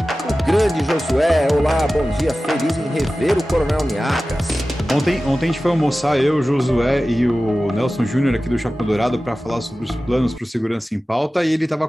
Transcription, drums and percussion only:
0.09 clap
0.20 cross-stick, closed hi-hat
0.29 closed hi-hat
0.40 kick
0.50 cross-stick
0.60 closed hi-hat
0.69 closed hi-hat
0.80 kick
0.89 cross-stick, clap
0.99 closed hi-hat
1.10 kick, closed hi-hat
1.30 cross-stick
1.50 kick, closed hi-hat
1.60 cross-stick
1.69 clap
1.79 closed hi-hat
1.89 kick, closed hi-hat
2.00 cross-stick
2.20 kick, closed hi-hat
2.30 closed hi-hat
2.45 cross-stick
2.50 clap
2.60 closed hi-hat
2.70 kick, cross-stick, closed hi-hat
3.00 kick, closed hi-hat
3.02 kick
3.04 kick
3.07 kick, cross-stick
3.30 kick, clap
3.40 closed hi-hat
3.50 cross-stick, closed hi-hat
3.70 kick
3.80 cross-stick, closed hi-hat
3.90 closed hi-hat
4.10 kick, clap
4.15 clap
4.17 cross-stick, clap, closed hi-hat
4.30 closed hi-hat
4.40 kick
4.50 snare
4.52 snare
4.55 snare
4.57 snare
4.60 snare, closed hi-hat
4.70 snare, closed hi-hat
4.80 kick, mid tom
4.90 snare, clap
5.00 closed hi-hat, mid tom
5.10 cross-stick
5.50 cross-stick
5.80 cross-stick
6.20 cross-stick
6.60 cross-stick
6.90 cross-stick
7.30 cross-stick
7.70 cross-stick
8.00 cross-stick
8.80 cross-stick
9.10 cross-stick
9.50 cross-stick
9.90 cross-stick

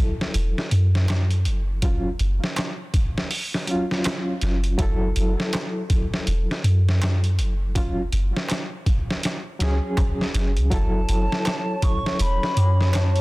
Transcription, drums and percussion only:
0.21 snare
0.34 closed hi-hat
0.58 snare
0.71 closed hi-hat
0.95 snare
1.08 snare, closed hi-hat, darbuka tek
1.31 closed hi-hat
1.45 closed hi-hat
1.82 kick, closed hi-hat
2.19 closed hi-hat
2.44 snare
2.56 snare, closed hi-hat, darbuka tek
2.94 kick, closed hi-hat
3.18 snare
3.31 open hi-hat
3.54 snare
3.67 closed hi-hat
3.91 snare
4.04 snare, closed hi-hat, darbuka tek
4.41 snare, closed hi-hat
4.64 closed hi-hat
4.79 kick, closed hi-hat
5.16 closed hi-hat
5.40 snare
5.53 snare, closed hi-hat, darbuka tek
5.90 kick, closed hi-hat
6.14 snare
6.27 closed hi-hat
6.51 snare
6.64 closed hi-hat
6.89 snare
7.02 snare, closed hi-hat, darbuka tek
7.24 closed hi-hat
7.39 closed hi-hat
7.75 kick, closed hi-hat
8.12 closed hi-hat
8.37 snare
8.49 snare, closed hi-hat, darbuka tek
8.86 kick, closed hi-hat
9.10 snare
9.23 snare, closed hi-hat
9.60 snare, closed hi-hat
9.97 kick, closed hi-hat, darbuka tek
10.21 snare
10.34 snare, closed hi-hat
10.57 closed hi-hat
10.71 kick, closed hi-hat
11.09 closed hi-hat
11.32 snare
11.45 snare, closed hi-hat, darbuka tek
11.82 kick, closed hi-hat
12.06 snare
12.19 closed hi-hat
12.43 snare
12.57 closed hi-hat
12.81 snare
12.93 snare, closed hi-hat, darbuka tek
13.16 closed hi-hat

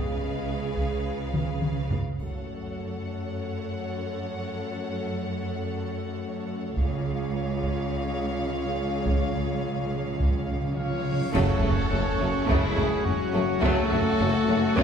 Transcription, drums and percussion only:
0.77 taiko
1.34 taiko mid
1.62 taiko mid
1.90 taiko low
2.19 taiko, triangle
6.77 taiko
7.63 taiko
9.06 taiko
10.20 taiko
11.34 concert bass drum, taiko, crash
11.63 taiko low
12.49 taiko
12.77 taiko low
13.06 taiko low
13.63 taiko
13.92 taiko low
14.77 taiko

